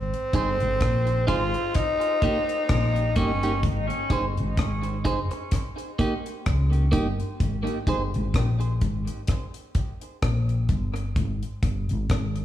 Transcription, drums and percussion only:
0.14 closed hi-hat
0.33 kick, closed hi-hat
0.60 closed hi-hat
0.81 kick, cross-stick, closed hi-hat
1.07 closed hi-hat
1.28 kick, closed hi-hat
1.54 closed hi-hat
1.74 kick, cross-stick, closed hi-hat
2.01 closed hi-hat
2.22 kick, closed hi-hat
2.49 closed hi-hat
2.69 kick, cross-stick, closed hi-hat
2.96 closed hi-hat
3.16 kick, closed hi-hat
3.43 closed hi-hat
3.63 kick, closed hi-hat
3.90 closed hi-hat
4.10 kick, closed hi-hat
4.37 closed hi-hat
4.57 kick, cross-stick, closed hi-hat
4.83 closed hi-hat
5.05 kick, closed hi-hat
5.31 closed hi-hat
5.51 kick, cross-stick, closed hi-hat
5.78 closed hi-hat
5.99 kick, closed hi-hat
6.26 closed hi-hat
6.46 kick, cross-stick, closed hi-hat
6.73 closed hi-hat
6.93 kick, closed hi-hat
7.20 closed hi-hat
7.40 kick, closed hi-hat
7.67 closed hi-hat
7.87 kick, closed hi-hat
8.14 closed hi-hat
8.34 kick, cross-stick, closed hi-hat
8.60 closed hi-hat
8.81 kick, closed hi-hat
9.07 closed hi-hat
9.27 kick, cross-stick, closed hi-hat
9.54 closed hi-hat
9.75 kick, closed hi-hat
10.01 closed hi-hat
10.22 kick, cross-stick, closed hi-hat
10.49 closed hi-hat
10.69 kick, closed hi-hat
10.96 closed hi-hat
11.16 kick, closed hi-hat
11.43 closed hi-hat
11.63 kick, closed hi-hat
11.89 closed hi-hat
12.10 kick, cross-stick, closed hi-hat
12.36 closed hi-hat

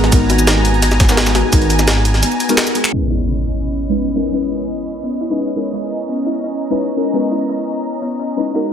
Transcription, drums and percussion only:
0.04 snare, closed hi-hat
0.12 kick, closed hi-hat, ride, shaker
0.30 closed hi-hat, ride, shaker
0.39 shaker
0.47 snare, closed hi-hat, ride, shaker
0.65 closed hi-hat, ride
0.74 closed hi-hat
0.82 snare, closed hi-hat, ride, shaker
0.92 snare, shaker
1.00 kick, snare, closed hi-hat, ride, shaker
1.09 snare, closed hi-hat, shaker
1.17 snare, closed hi-hat, ride
1.27 snare, closed hi-hat, shaker
1.35 snare, closed hi-hat, ride
1.53 kick, closed hi-hat, ride, shaker
1.62 closed hi-hat
1.70 closed hi-hat, ride, shaker
1.79 snare, shaker
1.88 snare, closed hi-hat, ride, shaker
1.97 snare
2.05 closed hi-hat, ride
2.14 snare, closed hi-hat
2.23 closed hi-hat, ride, shaker
2.32 shaker
2.40 closed hi-hat, ride, shaker
2.49 closed hi-hat, shaker
2.58 snare, clap, closed hi-hat, ride
2.67 closed hi-hat, shaker
2.75 closed hi-hat, ride, shaker
2.84 clap, closed hi-hat
2.93 crash

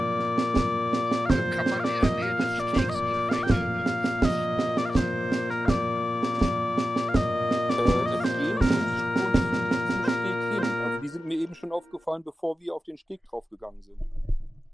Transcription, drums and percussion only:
0.19 snare
0.38 snare
0.56 concert bass drum, snare
0.93 snare
1.11 snare
1.30 concert bass drum, snare
1.66 snare
1.85 snare
2.03 concert bass drum, snare
2.21 snare
2.39 snare
2.58 snare
2.76 concert bass drum, snare
3.13 snare
3.31 snare
3.50 concert bass drum, snare
3.86 snare
4.04 snare
4.22 concert bass drum, snare
4.59 snare
4.77 snare
4.95 concert bass drum, snare
5.32 snare
5.50 snare
5.68 concert bass drum, snare
6.23 snare
6.41 concert bass drum, snare
6.78 snare
6.96 snare
7.14 concert bass drum, snare
7.51 snare
7.70 snare
7.88 concert bass drum, snare
8.07 snare
8.24 snare
8.43 snare
8.61 concert bass drum, snare
8.80 snare
8.98 snare
9.16 snare
9.34 concert bass drum, snare
9.53 snare
9.71 snare
9.89 snare
10.08 snare
10.63 snare

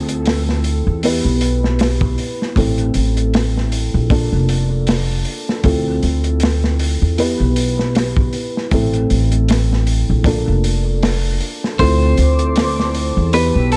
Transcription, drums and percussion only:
0.09 closed hi-hat
0.26 snare, open hi-hat
0.49 snare
0.64 open hi-hat
1.03 open hi-hat
1.41 open hi-hat
1.64 snare
1.79 snare, open hi-hat
2.01 kick
2.18 open hi-hat
2.42 snare
2.56 kick, open hi-hat
2.78 closed hi-hat
2.94 open hi-hat
3.17 closed hi-hat
3.34 snare, open hi-hat
3.57 snare
3.72 open hi-hat
4.10 kick, open hi-hat
4.49 open hi-hat
4.87 snare, open hi-hat
5.25 open hi-hat
5.49 snare
5.64 kick, open hi-hat
6.03 open hi-hat
6.24 closed hi-hat
6.40 snare, open hi-hat
6.64 snare
6.79 open hi-hat
7.18 open hi-hat
7.56 open hi-hat
7.79 snare
7.95 snare, open hi-hat
8.17 kick
8.33 open hi-hat
8.57 snare
8.71 kick, open hi-hat
8.93 closed hi-hat
9.10 open hi-hat
9.32 closed hi-hat
9.48 snare, open hi-hat
9.73 snare
9.87 open hi-hat
10.24 kick, open hi-hat
10.64 open hi-hat
11.03 snare, open hi-hat
11.40 open hi-hat
11.64 snare
11.79 kick, open hi-hat
12.17 open hi-hat
12.39 closed hi-hat
12.56 snare, open hi-hat
12.80 snare
12.94 open hi-hat
13.33 open hi-hat
13.72 open hi-hat

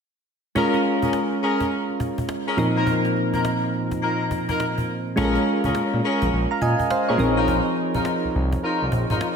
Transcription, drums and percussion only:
0.56 cajon bass
0.74 cajon slap
0.84 cajon slap
1.02 cajon bass
1.13 cajon slap
1.32 cajon slap
1.42 cajon slap
1.60 cajon bass, cajon slap
1.71 cajon slap
1.89 cajon slap
2.00 cajon bass
2.18 cajon bass
2.29 cajon slap
2.47 cajon slap
2.58 cajon bass
2.76 cajon slap
2.87 cajon bass
3.05 cajon slap
3.16 cajon slap
3.34 cajon bass
3.45 cajon slap
3.63 cajon slap
3.73 cajon slap
3.91 cajon bass, cajon slap
4.20 cajon slap
4.31 cajon bass
4.49 cajon bass
4.60 cajon slap
4.78 cajon bass
4.89 cajon slap
5.07 cajon slap
5.17 cajon bass
5.35 cajon slap
5.46 cajon slap
5.64 cajon bass
5.75 cajon slap
5.93 cajon slap
6.03 cajon slap
6.22 cajon bass, cajon slap
6.32 cajon slap
6.50 cajon slap
6.61 cajon bass
6.80 cajon bass
6.90 cajon slap
7.08 cajon slap
7.19 cajon bass
7.37 cajon slap
7.48 cajon bass
7.66 cajon slap
7.77 cajon slap
7.95 cajon bass
8.05 cajon slap
8.24 cajon slap
8.34 cajon slap
8.52 cajon bass, cajon slap
8.81 cajon slap
8.92 cajon bass
9.10 cajon bass
9.21 cajon slap

